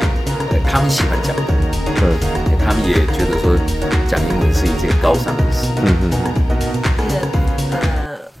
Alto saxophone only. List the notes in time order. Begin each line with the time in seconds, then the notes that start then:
1.86 G#4
2.35 F#4
2.46 F#4
2.84 G#4
2.95 G#4
3.19 A#4
3.92 F#4
4.41 G#4
4.90 G#4
5.04 G#4